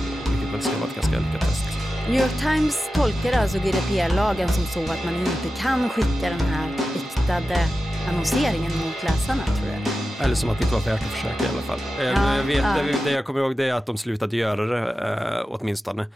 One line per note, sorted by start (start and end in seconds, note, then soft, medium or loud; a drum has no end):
0.00 0.18 C#3 loud
0.25 0.87 C#3 loud
0.25 kick loud
0.25 crash medium
0.64 snare loud
0.64 crash medium
1.03 1.33 D#2 loud
1.03 kick medium
1.03 crash medium
1.41 2.65 G#1 loud
1.41 kick loud
1.41 crash loud
1.79 crash medium
2.18 snare loud
2.18 crash medium
2.57 crash medium
2.95 3.26 G#1 medium
2.95 kick loud
2.95 crash medium
3.15 snare soft
3.33 3.67 G#1 medium
3.33 kick medium
3.33 crash medium
3.71 4.06 B1 loud
3.71 snare loud
3.71 crash loud
4.10 4.44 C#2 loud
4.10 kick loud
4.10 crash medium
4.48 4.63 C#2 medium
4.48 kick loud
4.48 crash loud
4.86 5.79 C#2 loud
4.86 crash medium
5.25 snare loud
5.25 crash loud
5.63 crash medium
6.02 6.32 C#3 loud
6.02 kick loud
6.02 crash medium
6.21 snare soft
6.39 7.02 C#3 loud
6.39 kick loud
6.39 crash medium
6.78 snare loud
6.78 crash loud
7.16 7.47 B1 loud
7.16 kick medium
7.16 crash medium
7.55 8.79 G#1 medium
7.55 kick loud
7.55 crash loud
7.93 crash medium
8.31 snare loud
8.31 crash loud
8.70 crash medium
9.08 9.39 G#1 loud
9.08 kick loud
9.08 crash loud
9.28 snare soft
9.47 10.09 G#2 medium
9.47 kick medium
9.47 crash medium
9.85 snare loud
9.85 crash loud
10.24 10.55 G#1 loud
10.24 kick medium
10.24 crash medium
10.62 10.78 C#2 medium
10.62 kick loud
10.62 crash loud
11.01 11.93 C#2 loud
11.01 crash medium
11.39 snare loud
11.39 crash medium
11.78 crash medium
12.16 12.47 C#3 loud
12.16 kick loud
12.16 crash medium
12.36 snare soft
12.54 13.15 C#3 loud
12.54 kick medium
12.54 crash medium
12.93 snare loud
12.93 crash medium